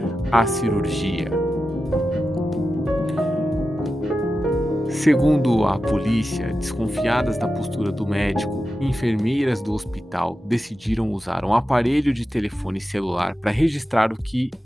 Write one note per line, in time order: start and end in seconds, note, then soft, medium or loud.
0.03 1.90 F2 soft
0.25 0.60 C3 soft
0.34 0.67 G4 medium
0.48 0.82 F3 soft
0.68 1.02 D#3 soft
0.68 1.31 G#4 soft
0.89 1.23 C3 soft
1.11 1.44 D#3 soft
1.32 1.66 F3 soft
1.32 1.94 A#4 medium
1.55 1.87 D#3 soft
1.74 2.07 C3 soft
1.92 3.77 F2 soft
1.92 2.87 C5 medium
2.15 2.48 D#3 soft
2.36 2.69 F3 soft
2.56 2.90 D#3 soft
2.77 3.10 C3 soft
2.87 3.19 C#5 medium
2.99 3.32 D#3 soft
3.17 3.51 F3 soft
3.17 3.80 D#5 medium
3.37 3.72 D#3 soft
3.58 3.80 C3 soft
3.78 5.78 C#2 soft
4.01 4.36 G#2 soft
4.10 4.45 G#4 medium
4.22 4.59 F3 soft
4.44 4.81 C#3 soft
4.44 5.13 A#4 medium
4.69 5.05 G#2 soft
4.91 5.27 C#3 soft
5.13 5.51 F3 soft
5.13 5.84 C5 medium
5.36 5.74 C#3 soft
5.58 5.98 G#2 soft
5.83 8.32 C#2 soft
5.83 7.00 C#5 medium
6.07 6.48 C#3 soft
6.32 6.74 F3 soft
6.59 7.02 C#3 soft
6.85 7.30 G#2 soft
6.97 7.41 D#5 soft
7.12 7.60 C#3 soft
7.41 7.92 F3 soft
7.41 8.35 F5 soft
7.73 8.23 C#3 soft
8.07 8.37 G#2 soft
8.35 12.06 F2 soft
8.35 12.07 C3 soft
8.35 12.07 G#3 soft
8.35 12.08 C4 soft
8.35 12.07 D#4 soft
8.35 12.08 F4 soft
8.35 12.07 G#5 soft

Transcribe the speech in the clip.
a cirurgia. Segundo a polícia, desconfiadas da postura do médico, enfermeiras do hospital decidiram usar um aparelho de telefone celular para registrar o que